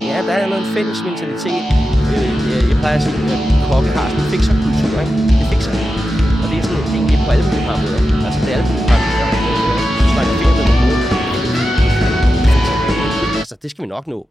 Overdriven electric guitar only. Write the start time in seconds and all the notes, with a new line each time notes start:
Already playing: A2 E3 A3 C#4 A4
1.48 D3 A3 D4 F#4
3.28 D3 A3 D4 F#4
5.30 A2 E3 A3 C#4 E4
7.09 D3 A3 D4 F#4
8.88 A2 E3 A3 C#4 E4
9.33 E3 A3 C#4 E4
9.55 A3 C#4 E4
9.77 A2 E3 A3 C#4 E4
10.00 A3 C#4 E4
10.22 E3 A3 C#4 E4
10.66 B2 F#3 B3 D4 F#4
11.12 F#3 B3 D4 F#4
11.33 B3 D4 F#4
11.55 B2 F#3 B3 D4 F#4
11.78 B3 D4 F#4
12.01 F#3 B3 D4 F#4
12.46 A2 E3 A3 C#4 A4
12.89 E3 A3 C#4 A4
13.12 A3 C#4 A4
13.34 A2 E3 A3 C#4 A4